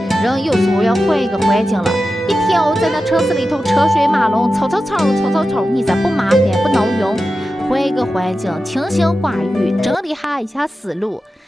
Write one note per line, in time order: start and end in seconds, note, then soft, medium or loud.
0.09 0.92 A2 medium
0.09 0.22 A4 loud
0.51 1.21 G3 soft
0.51 1.21 A3 soft
0.51 1.21 C#4 medium
0.51 0.95 F#4 medium
0.95 1.80 E2 medium
0.95 1.40 G4 medium
1.38 1.74 G3 soft
1.38 1.74 A3 soft
1.38 1.74 C#4 medium
1.38 1.53 A4 medium
1.83 2.69 A2 medium
1.83 2.26 B4 medium
2.27 2.99 F#3 soft
2.27 2.99 A3 soft
2.27 2.99 D4 soft
2.27 2.75 A4 medium
2.72 3.60 A2 medium
2.72 3.19 C5 medium
3.17 3.53 F#3 soft
3.17 3.53 A3 soft
3.17 3.53 D4 soft
3.17 3.65 B4 medium
3.63 4.50 G2 medium
3.63 4.98 A4 medium
4.08 4.79 G3 soft
4.08 4.79 B3 soft
4.08 4.80 D4 soft
4.53 5.39 D3 medium
4.98 5.33 G3 soft
4.98 5.33 B3 soft
4.98 5.33 D4 medium
4.98 5.86 G4 medium
5.43 6.27 C3 medium
5.86 6.55 G3 soft
5.86 6.56 C4 soft
5.86 6.56 E4 soft
5.86 6.27 G4 medium
6.29 7.13 G2 medium
6.29 6.37 C5 medium
6.53 6.72 A4 medium
6.71 7.06 G3 medium
6.71 7.06 C4 soft
6.71 7.07 E4 medium
6.71 7.17 G4 medium
7.15 8.00 D3 medium
7.15 9.76 F#4 medium
7.59 8.29 A3 soft
7.59 8.29 D4 soft
7.59 8.29 F#4 soft
8.01 8.86 A2 medium
8.45 8.80 A3 soft
8.45 8.81 D4 soft
8.45 8.81 F#4 medium
8.89 9.75 G2 medium
9.32 9.69 G3 soft
9.32 9.69 B3 soft
9.32 9.69 D4 soft
9.32 9.54 B4 medium
9.55 9.76 D5 medium
9.78 9.95 B2 medium
9.78 9.95 D#5 medium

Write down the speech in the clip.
人有时候要换一个环境了，一天哦，在那城市里头车水马龙，吵吵吵，吵吵吵，你咋不麻烦不闹用？换一个环境，清心寡欲，整理下一下思路，